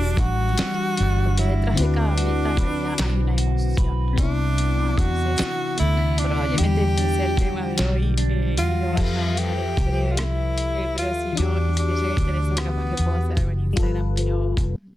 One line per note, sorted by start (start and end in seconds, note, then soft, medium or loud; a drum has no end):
0.00 0.14 E1 loud
0.00 1.71 E3 medium
0.00 1.77 E3 medium
0.00 1.76 G3 medium
0.00 0.21 D4 medium
0.00 0.98 D4 medium
0.00 1.73 D4 medium
0.00 0.17 F#4 medium
0.00 1.74 F#4 medium
0.00 2.47 B4 medium
0.17 0.54 A1 loud
0.17 1.37 F#4 medium
0.17 1.41 F#4 loud
0.17 kick medium
0.17 closed hi-hat soft
0.57 1.85 G3 medium
0.57 snare loud
0.57 closed hi-hat medium
0.97 1.75 G1 medium
0.97 2.98 D4 medium
0.97 closed hi-hat soft
1.38 1.78 E4 medium
1.38 2.17 F#4 medium
1.38 closed hi-hat medium
1.73 4.11 D3 medium
1.73 4.12 C4 medium
1.77 2.94 D2 medium
1.77 4.18 D3 medium
1.77 3.74 D4 medium
1.77 4.14 E4 medium
1.77 4.15 F#4 medium
1.77 closed hi-hat medium
1.83 4.16 B4 medium
2.18 3.37 F#4 medium
2.18 closed hi-hat soft
2.57 3.77 B4 medium
2.57 kick medium
2.57 closed hi-hat soft
2.98 3.74 B1 medium
2.98 4.57 C4 medium
2.98 snare loud
2.98 closed hi-hat medium
3.38 4.26 F#4 medium
3.38 closed hi-hat soft
3.77 4.14 B1 medium
3.77 5.80 B4 medium
3.77 kick loud
3.77 closed hi-hat medium
4.13 6.51 C3 medium
4.13 6.53 B3 medium
4.18 4.94 C2 loud
4.18 6.57 C3 medium
4.18 5.00 D4 medium
4.18 6.54 D4 medium
4.18 kick loud
4.18 closed hi-hat medium
4.22 6.56 E4 medium
4.58 5.77 B3 medium
4.58 closed hi-hat soft
4.98 5.34 E2 medium
4.98 6.17 D4 medium
4.98 5.78 F#4 loud
4.98 kick medium
4.98 closed hi-hat medium
5.38 6.57 E3 medium
5.38 muted fingered electric bass stroke soft
5.38 snare loud
5.38 closed hi-hat medium
5.77 6.55 D2 medium
5.77 5.97 A3 medium
5.77 6.21 E4 medium
5.77 closed hi-hat medium
5.97 6.65 B3 soft
6.17 6.97 D4 medium
6.17 6.60 D4 medium
6.17 closed hi-hat soft
6.53 8.91 D3 medium
6.53 8.93 D4 medium
6.57 7.75 E2 loud
6.57 9.55 E3 medium
6.57 8.18 G4 loud
6.57 closed hi-hat medium
6.63 8.96 G3 medium
6.97 8.17 D4 medium
6.97 closed hi-hat soft
7.37 8.57 F#4 medium
7.37 kick medium
7.37 closed hi-hat soft
7.77 8.60 B1 medium
7.77 9.55 G3 medium
7.77 snare loud
7.77 closed hi-hat medium
8.18 9.05 D4 medium
8.18 closed hi-hat medium
8.57 8.95 E2 medium
8.57 9.40 F4 medium
8.57 9.05 F#4 medium
8.57 closed hi-hat soft
8.92 11.31 F3 medium
8.92 11.32 E5 medium
8.97 9.74 F2 medium
8.97 11.33 G4 medium
8.97 11.34 A4 medium
8.97 kick medium
8.97 closed hi-hat medium
8.97 crash medium
9.02 11.36 B4 medium
9.37 10.13 G4 loud
9.37 closed hi-hat soft
9.77 10.99 C2 medium
9.77 kick medium
9.77 closed hi-hat soft
10.12 10.20 F4 medium
10.17 10.98 E4 medium
10.17 cross-stick loud
10.17 closed hi-hat medium
10.58 closed hi-hat soft
10.98 11.34 D#2 medium
10.98 11.40 F4 medium
10.98 closed hi-hat soft
11.32 13.71 E3 medium
11.32 13.72 D4 medium
11.37 12.14 E2 medium
11.37 11.78 D4 medium
11.37 13.74 F#4 medium
11.37 closed hi-hat medium
11.42 13.76 G4 medium
11.77 12.60 D4 medium
11.77 closed hi-hat soft
12.17 12.94 D2 medium
12.17 kick medium
12.17 closed hi-hat soft
12.57 13.48 B3 medium
12.57 cross-stick loud
12.57 closed hi-hat medium
12.97 13.39 E2 medium
12.97 closed hi-hat soft
13.37 13.74 F#1 medium
13.37 kick medium
13.37 closed hi-hat soft
13.73 14.76 G3 medium
13.73 14.76 F4 medium
13.73 kick loud
13.73 closed hi-hat medium
13.78 14.54 G1 medium
13.78 14.76 A4 medium
13.83 14.76 B4 medium
14.17 closed hi-hat soft
14.57 14.76 F1 medium
14.57 kick medium
14.57 closed hi-hat soft